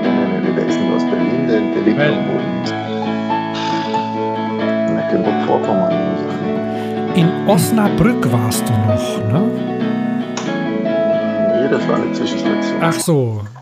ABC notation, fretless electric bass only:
X:1
M:4/4
L:1/16
Q:"Swing" 1/4=92
K:A
V:1 name="Fretless electric bass" clef=bass
E,,8 E,,4- E,, D,, C,, B,,, | A,,,8 A,,,8 | A,,,8 A,,,8 | B,,,8 B,,,8 |
E,,8 E,,8 |]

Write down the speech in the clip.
nee, nee, nee, nee, der ist nicht aus Berlin, der, der lebt Weil, irgendwo in Mecklenburg-Vorpommern, nehme ich an. In Osnabrück warst du noch, ne? Nee, das war eine Zwischenstation. Ach so,